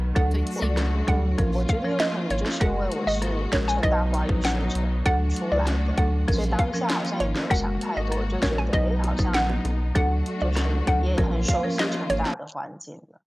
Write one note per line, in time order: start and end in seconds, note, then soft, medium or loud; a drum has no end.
0.00 0.12 B1 loud
0.00 0.15 D#3 medium
0.00 0.14 F#3 medium
0.00 0.15 B3 medium
0.16 0.43 D2 loud
0.16 0.72 F#3 medium
0.16 1.37 A3 medium
0.16 1.37 D4 medium
0.16 0.72 D4 medium
0.16 1.37 F#4 medium
0.16 0.72 A4 loud
0.16 0.28 F#5 loud
0.16 kick loud
0.16 closed hi-hat medium
0.47 closed hi-hat medium
0.62 1.02 C#2 medium
0.62 0.74 D5 medium
0.77 cross-stick medium
0.77 snare medium
0.77 closed hi-hat medium
1.08 1.35 D2 loud
1.08 1.24 F#3 medium
1.08 1.24 D4 medium
1.08 1.24 A4 medium
1.08 1.20 F#5 medium
1.08 kick loud
1.08 closed hi-hat medium
1.38 1.65 A#1 loud
1.38 1.54 F3 loud
1.38 3.81 A#3 medium
1.38 1.54 C#4 medium
1.38 2.60 C#4 medium
1.38 2.60 F4 loud
1.38 1.55 A#4 loud
1.38 kick loud
1.38 closed hi-hat medium
1.69 1.81 F5 medium
1.69 kick medium
1.69 closed hi-hat medium
1.84 2.00 F3 medium
1.84 2.01 C#4 medium
1.84 2.01 A#4 medium
2.00 2.11 D#5 loud
2.00 snare loud
2.00 closed hi-hat medium
2.30 2.44 G#1 loud
2.30 2.42 C#5 medium
2.30 closed hi-hat medium
2.46 snare medium
2.61 2.88 F#1 loud
2.61 3.17 G#3 loud
2.61 3.82 G#3 medium
2.61 3.17 F#4 loud
2.61 3.82 F#4 medium
2.61 3.17 A#4 loud
2.61 2.84 F#5 loud
2.61 kick loud
2.61 closed hi-hat medium
2.92 closed hi-hat medium
3.07 3.47 G#1 medium
3.07 3.18 D#5 medium
3.22 cross-stick medium
3.22 closed hi-hat medium
3.52 3.80 A#1 medium
3.52 3.69 G#3 medium
3.52 3.69 F#4 medium
3.52 3.69 A#4 medium
3.52 3.64 C#5 medium
3.52 kick loud
3.52 snare loud
3.52 closed hi-hat medium
3.68 3.79 G#5 medium
3.83 4.24 B1 loud
3.83 3.99 F#3 medium
3.83 5.05 F#3 medium
3.83 5.04 B3 medium
3.83 5.04 D#4 medium
3.83 3.99 D#4 medium
3.83 4.00 B4 loud
3.83 4.26 D#5 loud
3.83 kick loud
3.83 closed hi-hat medium
4.14 closed hi-hat medium
4.29 4.70 A#1 medium
4.29 4.45 F#3 medium
4.29 4.45 D#4 medium
4.29 4.45 B4 medium
4.29 kick loud
4.45 4.88 F#5 medium
4.45 snare loud
4.45 closed hi-hat medium
4.75 5.02 B1 loud
4.75 closed hi-hat medium
5.05 5.33 D2 loud
5.05 5.62 F#3 loud
5.05 6.27 A3 medium
5.05 5.62 D4 medium
5.05 6.27 D4 medium
5.05 6.27 F#4 medium
5.05 5.62 A4 loud
5.05 5.17 F#5 loud
5.05 kick loud
5.05 closed hi-hat medium
5.36 closed hi-hat medium
5.52 5.92 C#2 medium
5.52 5.63 D5 medium
5.67 snare medium
5.67 closed hi-hat medium
5.97 6.24 D2 loud
5.97 6.14 F#3 medium
5.97 6.14 D4 medium
5.97 6.14 A4 medium
5.97 6.09 F#5 medium
5.97 kick loud
5.97 closed hi-hat medium
6.28 6.55 A#1 loud
6.28 6.44 F3 loud
6.28 8.71 A#3 medium
6.28 7.49 C#4 medium
6.28 6.44 C#4 medium
6.28 7.49 F4 medium
6.28 6.44 A#4 loud
6.28 kick loud
6.28 closed hi-hat medium
6.44 closed hi-hat medium
6.59 6.70 F5 medium
6.59 kick loud
6.59 closed hi-hat medium
6.74 6.90 F3 medium
6.74 6.90 C#4 medium
6.74 6.90 A#4 medium
6.90 snare loud
6.90 closed hi-hat medium
7.05 closed hi-hat soft
7.20 7.34 G#1 loud
7.20 7.32 C#5 medium
7.20 closed hi-hat medium
7.36 snare medium
7.50 7.78 F#1 loud
7.50 8.07 G#3 loud
7.50 8.72 G#3 medium
7.50 8.72 F#4 medium
7.50 8.07 F#4 medium
7.50 8.07 A#4 loud
7.50 7.74 F#5 loud
7.50 kick loud
7.50 closed hi-hat medium
7.50 high bongo medium
7.81 closed hi-hat medium
7.97 8.37 G#1 medium
7.97 8.08 D#5 medium
8.12 cross-stick medium
8.12 closed hi-hat medium
8.42 8.69 A#1 medium
8.42 8.58 G#3 medium
8.42 8.59 F#4 medium
8.42 8.59 A#4 medium
8.42 8.54 C#5 medium
8.42 kick medium
8.42 snare loud
8.42 closed hi-hat medium
8.42 low bongo medium
8.58 8.70 G#5 medium
8.73 9.13 B1 loud
8.73 8.89 F#3 medium
8.73 9.94 F#3 medium
8.73 9.94 B3 medium
8.73 8.89 D#4 medium
8.73 9.94 D#4 medium
8.73 8.89 B4 loud
8.73 9.16 D#5 loud
8.73 kick loud
8.73 closed hi-hat medium
8.73 high bongo medium
9.04 closed hi-hat medium
9.04 high bongo medium
9.19 9.59 A#1 medium
9.19 9.35 F#3 medium
9.19 9.35 D#4 medium
9.19 9.35 B4 medium
9.19 kick loud
9.34 9.77 F#5 medium
9.34 snare loud
9.34 closed hi-hat medium
9.49 high bongo medium
9.65 9.92 B1 loud
9.65 closed hi-hat medium
9.65 low bongo medium
9.95 10.22 D2 loud
9.95 10.52 F#3 loud
9.95 11.17 A3 medium
9.95 10.52 D4 medium
9.95 11.17 D4 medium
9.95 11.17 F#4 medium
9.95 10.52 A4 loud
9.95 10.07 F#5 loud
9.95 kick loud
9.95 closed hi-hat medium
9.95 high bongo medium
10.26 closed hi-hat medium
10.41 10.82 C#2 medium
10.41 10.53 D5 medium
10.56 cross-stick medium
10.56 snare medium
10.56 closed hi-hat medium
10.87 11.14 D2 medium
10.87 11.03 F#3 medium
10.87 11.03 D4 medium
10.87 11.04 A4 medium
10.87 10.99 F#5 medium
10.87 kick loud
10.87 closed hi-hat medium
10.87 low bongo medium
11.18 11.45 A#1 loud
11.18 11.34 F3 medium
11.18 12.34 A#3 medium
11.18 12.34 C#4 medium
11.18 11.34 C#4 medium
11.18 12.34 F4 loud
11.18 11.34 A#4 loud
11.18 kick loud
11.18 closed hi-hat medium
11.18 high bongo medium
11.48 11.60 F5 medium
11.48 kick loud
11.48 closed hi-hat medium
11.48 high bongo medium
11.63 11.80 F3 medium
11.63 11.80 C#4 medium
11.63 11.80 A#4 medium
11.79 11.91 D#5 medium
11.79 snare loud
11.79 closed hi-hat medium
11.94 high bongo medium
12.10 12.23 G#1 loud
12.10 12.21 C#5 medium
12.10 closed hi-hat medium
12.10 low bongo medium
12.25 snare medium